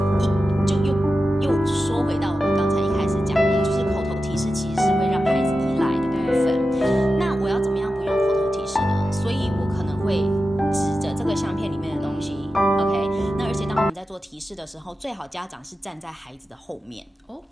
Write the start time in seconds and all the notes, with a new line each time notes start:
Already playing: G1 D5
0.12 D2
0.58 G3
1.04 D4
1.49 E4
1.96 D4
2.41 G3 D5
2.90 D2
3.36 G3 E5
3.86 D2
4.34 A2
4.78 G3 F#5
5.26 C4 E5
5.79 E4
6.28 C4 B4
6.81 C2 D#5
7.44 G3
8.07 G4 A4 D5
8.76 G1 A5
9.40 D2
10.00 G3
10.59 D4 G5
11.25 E4
11.92 D4
12.55 G3 D5 G5 B5 D6
13.18 D2
13.76 G3 E5 A5 C6 E6